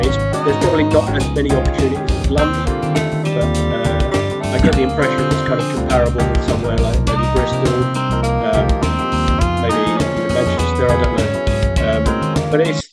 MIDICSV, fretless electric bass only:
0, 0, Header, 1, 3, 480
1, 0, Start_track
1, 0, Tempo, 586510
1, 28, Time_signature, 4, 2, 24, 8
1, 10483, End_track
2, 0, Start_track
2, 0, Title_t, "Fretless electric bass"
2, 0, Program_c, 0, 35
2, 26, Note_on_c, 0, 32, 97
2, 245, Note_off_c, 0, 32, 0
2, 402, Note_on_c, 0, 44, 78
2, 618, Note_off_c, 0, 44, 0
2, 643, Note_on_c, 0, 44, 92
2, 859, Note_off_c, 0, 44, 0
2, 878, Note_on_c, 0, 32, 85
2, 978, Note_off_c, 0, 32, 0
2, 992, Note_on_c, 0, 37, 95
2, 1208, Note_off_c, 0, 37, 0
2, 1227, Note_on_c, 0, 37, 77
2, 1345, Note_off_c, 0, 37, 0
2, 1459, Note_on_c, 0, 41, 82
2, 1581, Note_off_c, 0, 41, 0
2, 1708, Note_on_c, 0, 41, 77
2, 1947, Note_off_c, 0, 41, 0
2, 1947, Note_on_c, 0, 39, 89
2, 2166, Note_off_c, 0, 39, 0
2, 2312, Note_on_c, 0, 51, 78
2, 2533, Note_off_c, 0, 51, 0
2, 2555, Note_on_c, 0, 51, 89
2, 2775, Note_off_c, 0, 51, 0
2, 2792, Note_on_c, 0, 39, 79
2, 3013, Note_off_c, 0, 39, 0
2, 3147, Note_on_c, 0, 39, 77
2, 3265, Note_off_c, 0, 39, 0
2, 3385, Note_on_c, 0, 43, 87
2, 3504, Note_off_c, 0, 43, 0
2, 3629, Note_on_c, 0, 43, 82
2, 3868, Note_off_c, 0, 43, 0
2, 3868, Note_on_c, 0, 38, 93
2, 4087, Note_off_c, 0, 38, 0
2, 4238, Note_on_c, 0, 50, 79
2, 4456, Note_off_c, 0, 50, 0
2, 4478, Note_on_c, 0, 50, 93
2, 4697, Note_off_c, 0, 50, 0
2, 4722, Note_on_c, 0, 38, 80
2, 4821, Note_off_c, 0, 38, 0
2, 4828, Note_on_c, 0, 37, 93
2, 5047, Note_off_c, 0, 37, 0
2, 5068, Note_on_c, 0, 37, 81
2, 5186, Note_off_c, 0, 37, 0
2, 5303, Note_on_c, 0, 31, 74
2, 5421, Note_off_c, 0, 31, 0
2, 5436, Note_on_c, 0, 32, 74
2, 5537, Note_off_c, 0, 32, 0
2, 5545, Note_on_c, 0, 34, 75
2, 5663, Note_off_c, 0, 34, 0
2, 5676, Note_on_c, 0, 35, 78
2, 5785, Note_off_c, 0, 35, 0
2, 5785, Note_on_c, 0, 36, 91
2, 6005, Note_off_c, 0, 36, 0
2, 6149, Note_on_c, 0, 48, 85
2, 6372, Note_off_c, 0, 48, 0
2, 6383, Note_on_c, 0, 48, 84
2, 6608, Note_off_c, 0, 48, 0
2, 6622, Note_on_c, 0, 36, 80
2, 6848, Note_off_c, 0, 36, 0
2, 6977, Note_on_c, 0, 36, 79
2, 7100, Note_off_c, 0, 36, 0
2, 7216, Note_on_c, 0, 39, 82
2, 7339, Note_off_c, 0, 39, 0
2, 7464, Note_on_c, 0, 39, 85
2, 7707, Note_off_c, 0, 39, 0
2, 7707, Note_on_c, 0, 41, 92
2, 7926, Note_off_c, 0, 41, 0
2, 8072, Note_on_c, 0, 53, 83
2, 8293, Note_off_c, 0, 53, 0
2, 8316, Note_on_c, 0, 53, 88
2, 8535, Note_off_c, 0, 53, 0
2, 8555, Note_on_c, 0, 41, 84
2, 8657, Note_off_c, 0, 41, 0
2, 8662, Note_on_c, 0, 40, 101
2, 8884, Note_off_c, 0, 40, 0
2, 8904, Note_on_c, 0, 40, 82
2, 9023, Note_off_c, 0, 40, 0
2, 9142, Note_on_c, 0, 44, 84
2, 9263, Note_off_c, 0, 44, 0
2, 9387, Note_on_c, 0, 44, 83
2, 9627, Note_off_c, 0, 44, 0
2, 9627, Note_on_c, 0, 39, 93
2, 9847, Note_off_c, 0, 39, 0
2, 9993, Note_on_c, 0, 51, 87
2, 10214, Note_off_c, 0, 51, 0
2, 10231, Note_on_c, 0, 51, 92
2, 10453, Note_off_c, 0, 51, 0
2, 10483, End_track
3, 0, Start_track
3, 0, Title_t, "Muted fretless electric bass strokes"
3, 1598, Note_on_c, 9, 29, 37
3, 1680, Note_off_c, 9, 29, 0
3, 3515, Note_on_c, 9, 29, 35
3, 3597, Note_off_c, 9, 29, 0
3, 7352, Note_on_c, 9, 29, 34
3, 7434, Note_off_c, 9, 29, 0
3, 9275, Note_on_c, 9, 29, 35
3, 9356, Note_off_c, 9, 29, 0
3, 10483, End_track
0, 0, End_of_file